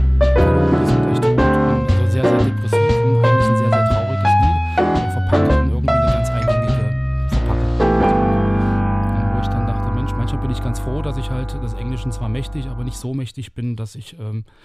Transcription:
Already playing: C2
0.21 D5, snare
0.36 E2 C#3 F3 G3 D#4 B4, brush sweep, snare
0.72 D3 F#3 G#3 E4
0.88 B1, snare, hi-hat pedal
1.22 A4, snare
1.38 D2 D3 A3 C4 G4 C5, brush sweep, snare
1.88 F#2, snare, hi-hat pedal
2.23 F#3 A#3 C4 D4, muted upright bass stroke, snare
2.39 G#2, brush sweep, snare
2.73 A#4
2.89 A#2, snare, hi-hat pedal
3.24 C5, snare
3.40 A2, brush sweep, snare
3.72 E5
3.90 G2, snare, hi-hat pedal
4.25 G#5, snare
4.42 E2, brush sweep, snare
4.78 E3 G#3 D4 F#4 F#5
4.95 F#2, snare, hi-hat pedal
5.33 D3 A3 C4 E4 D5, snare
5.49 D2 C5, brush sweep, snare
5.88 E5
6.07 B1, snare, hi-hat pedal
6.48 D#5, snare
6.67 C2, brush sweep, snare
7.32 A#1, snare, hi-hat pedal
7.79 E3 A3 B3 G4, snare
8.00 G1 G2 E3 A3 B3 G5

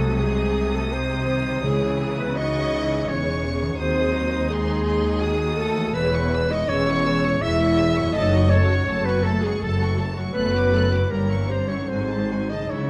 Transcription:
Already playing: C2 C3 F#3 G#3 A3 F#4 A4 D#5 D#6
0.19 G#3 D#4 G#4
0.74 A3 A4
0.92 G#3 C4 D#4 C5
1.29 D#3
1.47 C#3
1.52 G#3
1.56 E4
1.61 C#2 C#3 G#4 C#5
1.65 C#3 E3 G#3 E4
2.18 B3 B4
2.36 D#4 F#4 D#5 C#6
2.73 E4
3.07 E1 E2 C#4 G#4 C#5 C#6
3.61 D#3
3.66 G#3
3.70 F#4
3.75 D#2 C5 D#6
3.79 D#2 F#3 C4 G#4 C5
4.15 D#4
4.49 G#3 G#4 C6
4.85 C6
5.22 D#3 F#4 D#6
5.57 A3 A4
5.76 E3
5.81 G#3
5.85 G#4
5.90 C#5 E6
5.94 E1 E2 E3 B3 G#4 B4
6.11 G#3 E4 C#6
6.32 E3 G#4 E6
6.49 G#3 D#4 E4 D#5 C#6
6.68 E1 E2 E3 C#4 G#4 C#5 E6
6.87 G#3 E4 C#6
7.05 E3 G#4 E6
7.24 G#3 E4 C#6
7.41 E1 E2 E3 E4 G#4 E5 E6
7.59 G#3 E4 C#6
7.77 E3 G#4 E6
7.95 F#2 G#3 E4 C#6
8.00 A3
8.05 F#4
8.10 D#4 C#5 D#5
8.14 F#1 F#2 A3 A4 D#5 A5
8.32 F#3 F#4 C#6
8.49 A3 C#4 A4 C#5 A5
8.69 F#3 F#4 C#6
8.87 F#1 F#2 A3 A4 A5
9.05 F#3 B3 F#4 B4 C#6
9.24 A3 A4 A5
9.42 F#3 G#3 F#4 G#4 C#6
9.60 F#1 F#2 A3 A4 A5
9.79 F#3 F#4 C#6
9.99 A3 A4 A5
10.17 F#2 F#3 F#4 C#6
10.22 A3
10.27 F#4
10.31 A3 B4 D5
10.35 F#1 F#2 B3 A4 B4 F#6
10.54 F#3 F#4 D6
10.73 A3 A4 F#6
10.91 G2 F#3 F#4 D6
10.97 G3
11.02 E4
11.07 A#3 A#4 C#5
11.11 G1 G2 G3 G4 A#4 A#5
11.30 E3 E4 C#6
11.48 G3 C4 G4 C5 A#5
11.68 G#2 E3 C#4 E4 C#5 C#6
11.76 F#3
11.80 D#4
11.84 G#2 A4 C5
11.89 G#1 F#3 C4 F#4 G#5
12.09 D#3 G#4 A5
12.29 F#3 F#4 G#5
12.50 C#3 D#3 D#4 G#4 D#5 A5
12.57 G#3
12.62 E4
12.66 G#4 C#5 E5
12.71 C#2 C#3 G#3 C#4 E4 C#5

